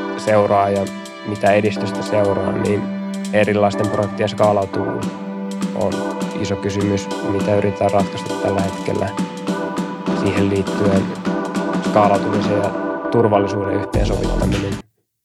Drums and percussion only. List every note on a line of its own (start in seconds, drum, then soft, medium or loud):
0.27 closed hi-hat medium
0.76 closed hi-hat medium
0.87 closed hi-hat medium
1.06 closed hi-hat medium
1.35 closed hi-hat soft
1.46 closed hi-hat medium
1.65 closed hi-hat soft
1.95 closed hi-hat soft
2.06 closed hi-hat medium
2.25 closed hi-hat soft
2.65 closed hi-hat medium
3.14 closed hi-hat soft
3.25 closed hi-hat medium
3.43 closed hi-hat soft
3.73 closed hi-hat soft
3.79 closed hi-hat soft
3.84 closed hi-hat medium
3.94 closed hi-hat soft
4.03 closed hi-hat soft
4.38 closed hi-hat soft
4.43 snare soft
4.43 closed hi-hat medium
4.62 closed hi-hat soft
5.03 snare soft
5.03 closed hi-hat medium
5.51 closed hi-hat soft
5.62 snare medium
5.62 closed hi-hat medium
5.81 closed hi-hat soft
5.92 open hi-hat medium
6.11 closed hi-hat soft
6.22 snare medium
6.22 closed hi-hat medium
6.31 closed hi-hat soft
6.70 closed hi-hat soft
6.81 snare medium
6.81 closed hi-hat medium
7.00 closed hi-hat soft
7.11 open hi-hat medium
7.41 snare medium
7.41 closed hi-hat medium
7.89 closed hi-hat soft
8.00 snare medium
8.00 closed hi-hat medium
8.19 closed hi-hat soft
8.26 closed hi-hat soft
8.26 open hi-hat medium
8.48 closed hi-hat soft
8.59 snare medium
8.59 closed hi-hat medium
8.64 closed hi-hat medium
8.68 closed hi-hat soft
8.73 closed hi-hat soft
8.78 closed hi-hat soft
8.81 closed hi-hat soft
8.83 closed hi-hat soft
8.85 closed hi-hat soft
8.89 closed hi-hat soft
8.95 closed hi-hat soft
8.99 closed hi-hat soft
9.07 closed hi-hat soft
9.18 snare medium
9.18 closed hi-hat medium
9.37 closed hi-hat soft
9.48 snare medium
9.48 open hi-hat medium
9.78 snare medium
9.78 closed hi-hat medium
10.07 snare medium
10.12 snare medium
10.17 snare medium
10.22 snare soft
10.26 snare soft
10.26 closed hi-hat medium
10.29 snare soft
10.32 snare soft
10.34 snare soft
10.37 snare medium
10.37 closed hi-hat medium
10.56 closed hi-hat medium
10.67 snare soft
10.67 open hi-hat medium
10.73 snare soft
10.77 snare medium
10.86 snare medium
10.86 closed hi-hat soft
10.93 snare medium
10.96 snare medium
10.96 closed hi-hat medium
11.15 closed hi-hat soft
11.26 snare medium
11.45 closed hi-hat soft
11.56 snare medium
11.56 closed hi-hat medium
11.74 snare medium
11.74 closed hi-hat soft
11.86 snare medium
11.86 open hi-hat medium
12.04 snare medium
12.04 closed hi-hat soft
12.15 snare loud
12.15 closed hi-hat medium
12.34 snare medium
12.34 closed hi-hat soft
12.36 snare medium
12.40 snare soft
12.41 snare soft
12.43 snare soft
12.45 snare loud
12.64 closed hi-hat medium
13.93 kick loud
13.93 crash loud
13.93 shaker medium
14.13 closed hi-hat soft
14.13 shaker soft
14.24 open hi-hat medium
14.42 closed hi-hat medium
14.42 shaker medium
14.53 clap loud
14.53 shaker medium
14.72 snare soft
14.72 closed hi-hat medium
14.72 shaker soft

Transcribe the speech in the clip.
seuraa ja mitä edistystä seuraa, niin erilaisten projektien skaalautuvuus on iso kysymys, mitä yritetään ratkaista tällä hetkellä siihen liittyen skaalautumisen ja turvallisuuden yhteensovittaminen